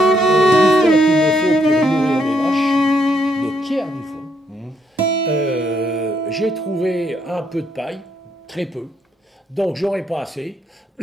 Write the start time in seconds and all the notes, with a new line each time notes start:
Already playing: G#3 A3 F#4
0.18 F#4
0.52 D#4
0.89 D#4
1.64 D#4
1.83 C4
2.20 C#4
4.99 E4